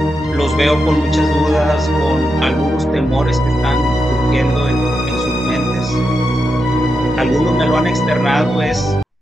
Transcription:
0.00 0.22 D#2 medium
0.00 0.23 D#3 medium
0.00 0.24 D#4 medium
0.00 0.24 A#4 medium
0.00 0.25 A#5 medium
0.00 0.26 A#5 medium
0.25 3.05 D#2 medium
0.25 3.05 D#3 medium
0.25 3.05 G3 medium
0.25 3.05 A#3 medium
0.25 3.05 D#4 medium
0.25 3.05 A#4 medium
0.25 0.96 C6 medium
0.25 0.95 C6 medium
0.95 1.49 A#5 medium
0.95 1.50 A#5 loud
1.48 1.67 G#5 medium
1.48 1.68 G#5 medium
1.66 2.36 A#5 medium
1.66 2.38 A#5 medium
2.37 2.73 G5 medium
2.37 2.74 G5 medium
3.08 5.87 B1 medium
3.08 5.87 B2 medium
3.08 5.87 D#3 medium
3.08 5.87 F#3 medium
3.08 5.88 B3 medium
3.08 5.87 D#4 medium
3.08 5.88 B4 medium
3.08 4.46 B5 loud
3.08 4.47 B5 medium
4.49 5.91 D#6 loud
4.49 5.91 D#6 medium
5.90 8.70 B1 medium
5.90 8.70 B2 medium
5.90 8.58 D#3 medium
5.90 8.58 F#3 medium
5.90 8.57 B3 medium
5.90 8.57 D#4 medium
5.90 8.70 D#4 medium
5.90 8.70 B4 medium
5.90 6.61 C#6 medium
5.90 6.61 C#6 loud
6.63 7.14 B5 loud
6.63 7.15 B5 medium
7.16 7.33 A#5 medium
7.33 8.39 B5 medium
8.38 8.73 F#5 medium
8.38 8.74 F#5 medium
8.74 9.03 G1 medium
8.74 9.03 G2 medium
8.74 9.03 D3 medium
8.74 9.03 G3 medium
8.74 9.03 B3 medium
8.74 9.03 D4 medium
8.74 9.03 G4 medium
8.74 9.03 B4 medium
8.74 9.03 G5 medium

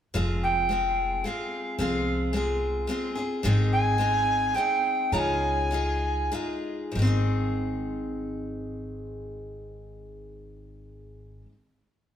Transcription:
0.14 1.21 F1 medium
0.14 0.69 F3 medium
0.14 0.69 G#3 medium
0.14 0.70 C4 medium
0.14 0.70 F4 medium
0.14 0.72 G#4 medium
0.43 1.27 G5 medium
0.69 1.24 G#3 medium
0.69 1.25 C4 medium
0.69 1.25 F4 medium
0.69 1.27 G#4 medium
1.24 1.79 G#3 soft
1.24 1.80 C4 medium
1.24 1.79 F4 medium
1.24 1.81 G#4 medium
1.24 1.79 F5 medium
1.79 2.85 C2 medium
1.79 2.34 F3 medium
1.79 2.33 G#3 medium
1.79 2.34 C4 medium
1.79 2.34 F4 medium
1.79 2.36 G#4 medium
1.79 2.31 F5 medium
2.33 2.87 G#3 medium
2.33 2.88 C4 medium
2.33 2.88 F4 medium
2.33 2.91 G#4 medium
2.87 3.16 G#3 medium
2.87 3.17 C4 medium
2.87 3.16 F4 medium
2.87 3.14 G#4 medium
3.15 3.44 C4 soft
3.15 3.45 F4 soft
3.15 3.44 G#4 soft
3.43 4.51 G#1 medium
3.43 3.99 G#2 medium
3.43 4.00 D#3 medium
3.43 3.98 G#3 medium
3.43 3.98 C4 medium
3.43 4.00 D#4 medium
3.43 4.01 G#4 medium
3.72 4.56 G#5 loud
3.98 4.54 G#3 medium
3.98 4.55 C4 soft
3.98 4.56 D#4 medium
3.98 4.58 G#4 medium
4.54 5.12 G#3 soft
4.54 5.13 C4 medium
4.54 5.13 D#4 medium
4.54 5.14 G#4 medium
4.54 5.14 G5 medium
5.12 6.28 C#2 medium
5.12 5.71 C#3 medium
5.12 5.70 G#3 medium
5.12 5.71 D#4 medium
5.12 5.72 F4 medium
5.12 5.72 G#4 medium
5.12 5.18 A#5 medium
5.17 6.32 G#5 medium
5.71 6.30 G#3 medium
5.71 6.31 D#4 medium
5.71 6.32 F4 medium
5.71 6.34 G#4 medium
6.32 6.95 G#3 medium
6.32 6.96 D#4 medium
6.32 6.96 F4 medium
6.32 6.97 G#4 medium
6.92 11.41 G#1 medium
6.92 11.41 G#2 medium
6.92 11.45 D#3 medium
6.99 11.49 G#3 medium
6.99 11.52 C4 medium
7.05 11.54 D#4 medium
7.05 11.57 G#4 medium

